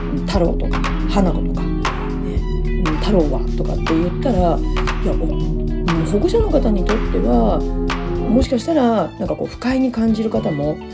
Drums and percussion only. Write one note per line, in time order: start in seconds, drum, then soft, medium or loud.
0.74 clap soft
0.85 clap medium
1.86 clap medium
2.86 clap medium
3.87 clap medium
4.77 clap soft
4.88 clap loud
5.89 clap medium
6.90 clap loud
7.90 clap medium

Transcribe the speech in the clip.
「太郎」とか「花子」とか「ね、太郎は」とかって言ったらいや保護者の方にとってはもしかしたらなんかこう不快に感じる方も